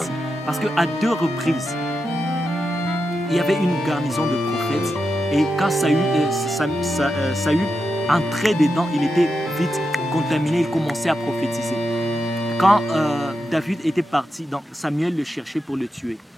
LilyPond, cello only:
\new Staff \with { instrumentName = "Cello" } { \clef bass \time 4/4 \key bes \major \tempo 4 = 68 c8 d8 ees8 c8 d8 e8 f4 | d8 c8 bes,8 a,8 g,8 d8 c8 bes,8 | f,8 g,8 a,8 bes,8 f8 ees8 d8 c8 | bes,1 | }